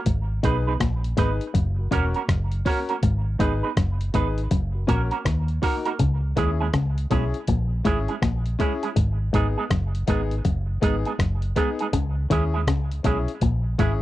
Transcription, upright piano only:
0.43 D#4 G#4 B4
1.17 D#4 G#4 B4
1.78 F#4 A#4
1.91 C#4 F#4 A#4
2.65 C#4 F#4 A#4
3.39 D#4 G#4 B4
4.14 D#4 G#4 B4
4.74 F#4 A#4
4.87 C#4 F#4 A#4
5.62 D#4 F#4 A#4
6.36 C#4 E4 G#4
7.11 C#4 E4 G#4
7.85 C#4 E4 G#4
8.59 C#4 E4 G#4
9.33 B3 D#4 G#4
10.07 B3 D#4 G#4
10.81 B3 D#4 G#4
11.56 B3 D#4 G#4
12.30 C#4 E4 G#4
13.04 C#4 E4 G#4
13.78 C#4 E4 G#4

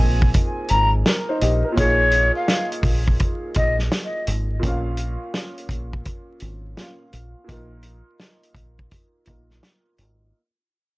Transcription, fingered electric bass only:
Already playing: A#1
0.71 G#1
1.42 A#1
1.77 A#1
2.83 A#1
3.56 A#1
4.28 G#1
4.63 A#1
5.69 A#1
6.42 G#1
7.13 A#1
7.49 A#1
8.55 A#1
9.27 A#1
9.99 G#1

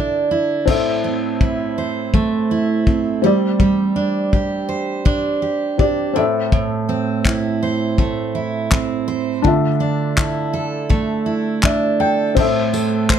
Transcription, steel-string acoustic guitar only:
Already playing: D3 D4 E4 A4
0.31 E4
0.68 A2
1.04 C4
1.41 E4
1.78 C5
2.14 A3
2.51 E4
2.87 C4
3.24 G3
3.60 G3
3.96 D4
4.33 G4
4.69 C5
5.05 D4
5.42 G4
5.80 D4
6.16 A2
6.53 A2
6.89 C4
7.26 E4
7.63 C5
7.99 A3
8.35 E4
8.71 C4
9.08 C5
9.44 D3
9.80 D4
10.17 E4
10.53 A4
10.89 A3
11.26 E4
11.64 D4
12.00 A4
12.36 A2 C5
12.73 A4
13.10 C5

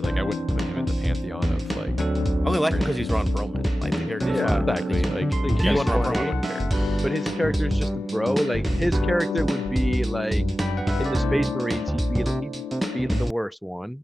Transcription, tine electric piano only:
0.03 E3 C4 D4 C5
1.98 F#3 C4 D4 A4
4.21 F#3 C4 D4 G4
4.29 A4
5.33 C6
5.60 A5
5.88 F#5
6.16 F#5
6.44 E5
6.71 G3 D4 F#4 B4
8.92 G3 D4 F#4 B4
10.60 D5 G5 B5
10.77 B4 F#5
10.88 B4 E5
11.05 A4 D5
11.14 A3 D4 E4 C5

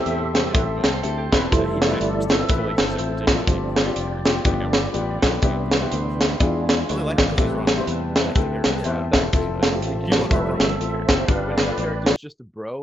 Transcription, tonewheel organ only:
Already playing: G4 A4 E5
0.34 C3 G3 B3
1.51 E3 G3 A3 E4 A4 C5
1.81 A4 D5
2.31 C4 A4 E5
2.79 E4 A4 C5
3.28 F4 D5
3.47 F3 A3 C4
4.45 F3 A3 B3
5.43 E3 B3 D4
6.40 G#3 D4 F4
7.37 C3 G3 B4
8.15 C3 G3 B3
9.62 A3 C4 F4
10.09 F3 G3 A3 G4
10.30 C4 A4 E5
11.07 C5
11.26 B4 D5 F5
12.05 F3 A3 B3

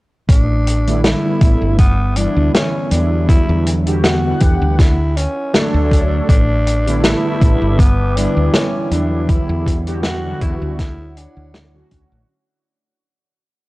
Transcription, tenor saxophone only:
0.29 D4
1.04 E4
1.79 B3
2.17 D4
2.54 C#4
2.92 D4
3.29 E4
4.04 F#4
4.41 G4
4.79 E4
5.17 C#4
5.54 D4
6.29 D4
7.04 E4
7.79 B3
8.17 D4
8.54 C#4
8.92 D4
9.30 E4
10.05 F#4
10.42 E4
10.80 E4
11.17 D4

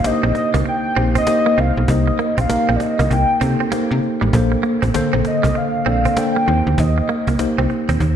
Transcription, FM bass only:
0.24 A#1
0.54 C2
0.97 A#1
1.58 C2
1.77 B1
1.88 C2
2.38 A#1
2.50 A#1
2.69 A#1
3.00 C2
3.11 C2
3.41 C3
3.91 C3
4.22 A1
4.33 A#1
4.83 A1
4.95 A#1
5.14 A#1
5.44 C2
5.86 A#1
6.48 D#2
6.67 D2
6.78 D#2
7.28 C2
7.58 C2
7.89 D#2
8.00 D#2

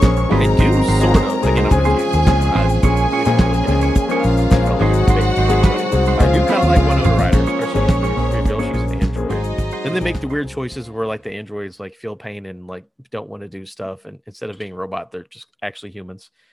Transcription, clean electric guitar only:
0.03 muted clean electric guitar stroke
0.17 muted clean electric guitar stroke
0.31 G#3 D#4 F#4 C5
0.45 muted clean electric guitar stroke
0.59 G#3 D#4 F#4 C5
0.87 G#3 D#4 F#4 C5
1.01 G#3 D#4 F#4 C5
1.15 G#3 D#4 F#4 C5
1.29 muted clean electric guitar stroke
1.43 muted clean electric guitar stroke
1.57 G#3 D#4 F#4 C5
1.85 C4 F4 G#4 C5
2.14 muted clean electric guitar stroke
2.28 muted clean electric guitar stroke
2.41 muted clean electric guitar stroke
2.55 C4 F4 G#4 C5
2.69 muted clean electric guitar stroke
2.83 C#4 F4 G#4 C#5
3.12 C#4 F4 G#4 C#5
3.25 C#4 F4 G#4 C#5
3.40 C#4 F4 G#4 C#5
3.54 muted clean electric guitar stroke
3.68 muted clean electric guitar stroke
3.83 C#4 F4 G#4 C#5
3.97 muted clean electric guitar stroke
4.11 C#4 F4 G#4 C#5
4.39 muted clean electric guitar stroke
4.53 muted clean electric guitar stroke
4.67 muted clean electric guitar stroke
4.81 G#3 D#4 F#4 C5
4.95 muted clean electric guitar stroke
5.09 G#3 D#4 F#4 C5
5.37 G#3 D#4 F#4 C5
5.51 G#3 D#4 F#4 C5
5.65 G#3 D#4 F#4 C5
5.79 muted clean electric guitar stroke
5.93 muted clean electric guitar stroke
6.08 G#3 D#4 F#4 C5
6.35 muted clean electric guitar stroke
6.49 C4 F4 G#4 C5
6.63 muted clean electric guitar stroke
6.77 muted clean electric guitar stroke
6.91 muted clean electric guitar stroke
7.05 C4 F4 G#4 C5
7.20 muted clean electric guitar stroke
7.33 muted clean electric guitar stroke
7.47 C#4 F4 G#4 C#5
7.61 C#4 F4 G#4 C#5
7.75 muted clean electric guitar stroke
7.90 muted clean electric guitar stroke
8.03 C#4 F4 G#4 C#5
8.17 muted clean electric guitar stroke
8.31 muted clean electric guitar stroke
8.45 muted clean electric guitar stroke
8.59 C#4 F4 G#4 C#5
8.73 C#4 F4 G#4 C#5
8.87 muted clean electric guitar stroke
9.02 muted clean electric guitar stroke
9.16 muted clean electric guitar stroke
9.30 G#3 D#4 F#4 C5
9.45 muted clean electric guitar stroke
9.58 muted clean electric guitar stroke
9.73 G#3 D#4 F#4 C5
9.87 G#3 D#4 F#4 C5
10.01 muted clean electric guitar stroke
10.16 muted clean electric guitar stroke
10.30 G#3 D#4 F#4 C5
10.58 muted clean electric guitar stroke
10.71 muted clean electric guitar stroke
10.85 C4 F4 G#4 C5
11.00 C4 F4 G#4 C5
11.13 muted clean electric guitar stroke
11.28 C4 F4 G#4 C5
11.41 muted clean electric guitar stroke
11.56 muted clean electric guitar stroke
11.70 C4 F4 G#4 C5

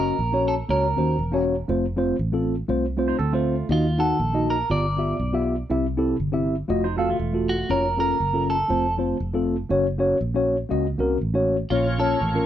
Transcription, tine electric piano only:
Already playing: A#3 C#4 F#4
0.00 D#5
0.32 A#3 C#4 F#4 C#5
0.68 A#3 C#4 F#4 C#5
0.96 A#3 C#4 F#4 C5
1.32 A#3 C#4 F#4 C#5
1.68 A3 C4 F4 C5
1.97 A3 C4 F4 C5
2.32 A3 C4 F4 A4
2.68 A3 C4 F4 C5
2.97 A3 C4 F4 C5
3.32 A3 C4 F4 C5
3.69 D#3 A#3 D#4 F#4 D#5
3.98 A#3 D#4 F#4 F#5
4.33 A#3 D#4 F#4 D#5
4.70 G2 B3 F4 G4 D5
4.97 B3 F4 G4 E5
5.33 B3 F4 G4 E5
5.70 C3 C4 E4 G4 E5
5.97 C4 E4 G4 A4
6.32 C4 E4 G4 E5
6.68 A3 F4 F#4 D#5
6.97 A3 F4 F#4 F5
7.33 A3 F4 F#4 A4
7.69 A#3 C#4 F4 C#5
7.97 A#3 C#4 F4 A4
8.33 A#3 C#4 F4 A4
8.68 A3 C4 F4 C5
8.97 A3 C4 F4 C5
9.33 A3 C4 F4 A4
9.69 A#3 C#4 F#4 C#5
9.98 A#3 C#4 F#4 C#5
10.34 A#3 C#4 F#4 C#5
10.69 A#3 C#4 F#4 D#5
10.98 A#3 C#4 F#4 A#4
11.34 A#3 C#4 F#4 C#5
11.70 A#2 A#3 C#4 F4 C#5
11.99 A#3 C#4 F4 C#5
12.34 A#3 C#4 F4 A#4

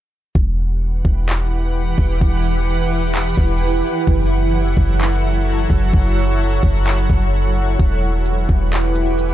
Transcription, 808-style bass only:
0.35 E1
1.05 E1
1.98 E1
2.21 E1
3.38 E1
4.07 F#1
4.77 F#1
5.70 F#1
5.94 F#1
6.63 F#1
7.10 F#1
7.79 E1
8.49 E1

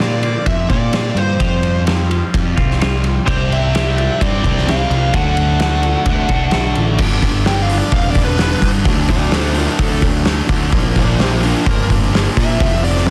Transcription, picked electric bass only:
Already playing: A#2
0.47 F2
0.70 A#2
1.15 G2
1.41 F2
2.34 F2
2.58 C2
3.27 C2
4.22 G2
4.44 C2
4.90 C2
5.13 D2
6.06 D2
6.29 C2
6.54 B1
6.77 A1
6.99 G1
7.92 E1
8.62 G2
8.85 D2
9.79 D2
10.49 D2
10.72 A#1
11.66 G1
12.37 A#2
12.60 F1

